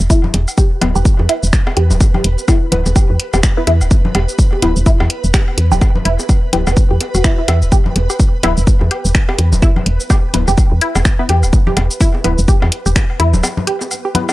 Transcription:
0.00 E1, shaker
0.10 E4 B4, kick, shaker
0.24 low conga
0.34 E1, closed hi-hat, high bongo
0.48 low woodblock, shaker
0.58 G4, kick, shaker
0.81 D1 B3 E4 B4, closed hi-hat, high bongo, low conga, low woodblock
0.95 E1 G4, shaker
1.05 kick, shaker
1.19 E2, high bongo
1.29 E4, closed hi-hat, low woodblock
1.43 E1, shaker
1.53 finger snap, kick, shaker
1.67 high bongo, low woodblock
1.77 E2 G4, closed hi-hat
1.91 D1, low conga, shaker
2.00 kick, high bongo, shaker
2.14 G4, low conga, low woodblock
2.24 E1, closed hi-hat
2.38 shaker
2.48 E4, kick, high bongo, low woodblock, shaker
2.72 D1 B3 E4 B4, closed hi-hat, low conga
2.86 E1, high bongo, shaker
2.96 G4, kick, low woodblock, shaker
3.10 E2
3.20 closed hi-hat
3.33 E1 G4, high bongo, low woodblock, shaker
3.43 finger snap, kick, shaker
3.57 B3 E4 B4
3.67 E2 E4, closed hi-hat, high bongo
3.81 D1, low woodblock, shaker
3.91 kick, shaker
4.05 low conga
4.15 E1 G4, closed hi-hat, high bongo, low woodblock
4.29 shaker
4.39 kick, shaker
4.53 G4, high bongo
4.62 D1 B3 E4 B4, closed hi-hat, low conga, low woodblock
4.76 E1, shaker
4.86 E4, kick, shaker
5.00 E2, high bongo, low woodblock
5.10 closed hi-hat
5.24 E1, shaker
5.34 G4, finger snap, kick, high bongo, shaker
5.48 low woodblock
5.58 E2, closed hi-hat
5.72 D1 G4, low conga, shaker
5.81 kick, high bongo, low woodblock, shaker
5.95 low conga
6.05 E1 E4, closed hi-hat
6.19 high bongo, shaker
6.29 kick, low woodblock, shaker
6.53 D1 B3 E4 G4 B4, closed hi-hat, low conga
6.67 E1, high bongo, low woodblock, shaker
6.77 kick, shaker
6.91 E2 G4
7.01 closed hi-hat, high bongo
7.14 E1 F#4, low woodblock, shaker
7.24 E4, finger snap, kick, shaker
7.38 E4
7.48 E2 E5, closed hi-hat, high bongo, low woodblock
7.62 D1, shaker
7.72 G4, kick, shaker
7.86 low conga
7.96 E1, closed hi-hat, high bongo
8.10 G4, low woodblock, shaker
8.20 kick, shaker
8.43 D1 B3 E4 B4, closed hi-hat, high bongo, low conga, low woodblock
8.57 E1, shaker
8.67 kick, shaker
8.81 E2, high bongo
8.91 G4, closed hi-hat, low woodblock
9.05 E1, shaker
9.15 finger snap, kick, shaker
9.29 G4, high bongo, low woodblock
9.38 E2, closed hi-hat
9.52 D1, low conga, shaker
9.62 E4, kick, high bongo, shaker
9.76 low conga, low woodblock
9.86 E1, closed hi-hat
10.00 shaker
10.10 G4, kick, high bongo, low woodblock, shaker
10.34 D1 B3 E4 B4, closed hi-hat, low conga
10.48 E1 G4, high bongo, shaker
10.58 kick, low woodblock, shaker
10.72 E2
10.81 E4, closed hi-hat
10.95 E1, high bongo, low woodblock, shaker
11.05 finger snap, kick, shaker
11.19 B3 E4 B4
11.29 E2 G4, closed hi-hat, high bongo
11.43 D1, low woodblock, shaker
11.53 kick, shaker
11.67 G4, low conga
11.77 E1, closed hi-hat, high bongo, low woodblock
11.91 shaker
12.01 E4, kick, shaker
12.15 high bongo
12.24 D1 B3 E4 B4, closed hi-hat, low conga, low woodblock
12.38 E1, shaker
12.48 G4, kick, shaker
12.62 E2, high bongo, low woodblock
12.72 closed hi-hat
12.86 E1 G4, shaker
12.96 finger snap, kick, high bongo, shaker
13.10 low woodblock
13.20 E2 E4, closed hi-hat
13.34 D1, low conga, shaker
13.43 high bongo, low woodblock, shaker
13.57 low conga
13.67 G4, closed hi-hat
13.81 high bongo, shaker
13.91 low woodblock, shaker
14.05 G4
14.15 B3 E4 B4, closed hi-hat, low conga
14.29 high bongo, low woodblock, shaker

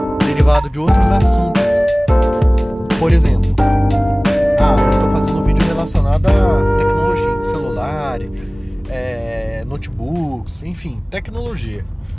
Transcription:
Already playing: G2 G3 C4 D#4 A4
0.20 snare, clap, closed hi-hat, shaker
0.40 kick, closed hi-hat
0.55 closed hi-hat, high woodblock, shaker
0.87 G1 G2 G3 A#3 F4 A4 G5, kick, closed hi-hat
1.21 F5, kick, closed hi-hat
1.55 D5, snare, clap, closed hi-hat
1.88 closed hi-hat
2.08 G2 G3 A#3 F4 A4 C5, kick, closed hi-hat
2.22 closed hi-hat
2.42 kick
2.58 closed hi-hat
2.90 snare, clap, closed hi-hat
3.10 kick, closed hi-hat
3.25 F#1, closed hi-hat
3.43 closed hi-hat
3.58 G1 G2 G3 C4 D4 D#4 A#4 G5, closed hi-hat
3.90 F5, closed hi-hat
4.24 D5, snare, clap, closed hi-hat
4.58 G1 G2 G3 C4 D#4 A4, closed hi-hat
4.76 G2 G3 C4 D#4 A4 C5, closed hi-hat
4.92 closed hi-hat
5.28 closed hi-hat
5.45 G1
5.60 snare, clap, closed hi-hat
5.79 closed hi-hat
5.94 F#1, closed hi-hat
6.13 closed hi-hat
6.27 G1 G3 D4 F4 G4 A#4, kick, snare

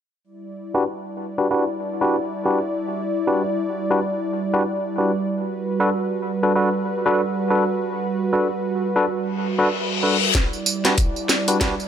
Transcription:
0.24 G3 E4 D5
0.74 D4 F#4 G4 B4
1.38 D4 F#4 G4 B4
1.51 D4 F#4 G4 B4
2.01 D4 F#4 G4 B4
2.46 D4 F#4 G4 B4
3.27 D4 F#4 G4 B4
3.90 D4 F#4 G4 B4
4.53 D4 F#4 G4 B4
4.98 D4 F#4 G4 B4
5.30 F#4 B4
5.80 D4 F#4 A4 B4
6.43 D4 F#4 A4 B4
6.56 D4 F#4 A4 B4
7.06 D4 F#4 A4 B4
7.50 D4 F#4 A4 B4
8.33 D4 F#4 A4 B4
8.96 D4 F#4 A4 B4
9.08 reverse cymbal
9.58 D4 F#4 A4 B4
10.03 D4 F#4 A4 B4
10.34 G3 E4 D5, kick, snare, closed hi-hat, tambourine, riser
10.53 tambourine
10.66 tambourine
10.85 D4 F#4 G4 B4, snare, closed hi-hat
10.98 kick, closed hi-hat, tambourine
11.16 tambourine
11.29 snare, tambourine
11.48 D4 F#4 G4 B4, closed hi-hat, tambourine
11.61 D4 F#4 G4 B4, kick, snare, closed hi-hat, tambourine
11.80 tambourine

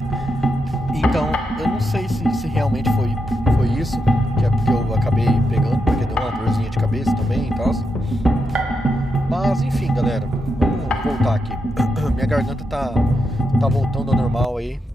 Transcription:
0.12 taiko mid, high woodblock
0.28 taiko high, high woodblock
0.43 taiko mid, taiko high, high woodblock
0.73 taiko mid, high woodblock
0.89 taiko high, high woodblock
1.04 taiko rim, taiko, taiko high, high woodblock
1.20 taiko high
1.34 taiko rim, high woodblock
1.50 taiko high
1.65 taiko low-mid, taiko high, high woodblock
1.80 taiko low-mid
1.95 taiko low-mid, high woodblock
2.10 taiko low-mid, taiko high
2.26 taiko high, high woodblock
2.55 taiko low-mid, high woodblock
2.71 taiko high
2.86 taiko low-mid, taiko high, high woodblock
3.17 high woodblock
3.31 taiko high, high woodblock
3.46 taiko, taiko low-mid, taiko mid, taiko high, high woodblock
3.63 taiko high
3.93 taiko high, high woodblock
4.07 taiko low-mid, taiko mid, taiko high, high woodblock
4.37 taiko low-mid, taiko mid, high woodblock
4.53 taiko high, high woodblock
4.67 taiko low-mid, taiko mid, taiko high, high woodblock
4.82 taiko low-mid, taiko mid
4.97 taiko low-mid, taiko mid, high woodblock
5.12 taiko low-mid, taiko mid, taiko high, high woodblock
5.27 taiko low-mid, taiko mid, taiko high, high woodblock
5.57 taiko low-mid, taiko mid, high woodblock
5.72 taiko high, high woodblock
5.87 taiko, taiko low-mid, taiko high, high woodblock
6.17 taiko rim
6.32 taiko high, high woodblock
6.47 taiko low-mid, taiko high, high woodblock
6.77 taiko low-mid, high woodblock
6.92 taiko high
7.06 taiko low-mid, taiko high, high woodblock
7.22 taiko low-mid
7.36 taiko, taiko low-mid, taiko high
7.51 taiko low-mid, taiko high, high woodblock
7.66 taiko low-mid, taiko high, high woodblock
7.95 taiko low-mid
8.11 taiko high
8.25 taiko, taiko mid, taiko high, high woodblock
8.55 taiko rim
8.70 taiko high, high woodblock
8.85 taiko mid, taiko high, high woodblock
9.14 taiko mid, high woodblock
9.30 taiko high
9.44 taiko mid, taiko high, high woodblock
9.59 taiko mid
9.73 taiko, taiko mid, taiko high
9.88 taiko mid, taiko high, high woodblock
10.03 taiko mid, taiko high, high woodblock
10.33 taiko mid
10.47 taiko high
10.61 taiko, taiko low-mid, taiko high, high woodblock
10.91 taiko rim
11.05 taiko high, high woodblock
11.20 taiko low-mid, taiko high, high woodblock
11.51 high woodblock
11.64 taiko high
11.79 taiko low-mid, taiko high, high woodblock
12.08 taiko, taiko high
12.22 taiko low-mid, taiko high
12.37 taiko high, high woodblock
12.82 taiko high
12.95 taiko, taiko low-mid, taiko mid, taiko high, high woodblock
13.10 taiko low-mid, taiko mid
13.25 taiko low-mid, taiko mid
13.39 taiko low-mid, taiko mid, taiko high, high woodblock
13.53 taiko low-mid, taiko mid, taiko high, high woodblock
13.68 taiko low-mid, taiko mid
13.82 taiko low-mid, taiko mid, high woodblock
13.99 taiko high
14.11 taiko, taiko low-mid, taiko mid, taiko high, high woodblock
14.40 taiko, taiko low-mid, taiko mid

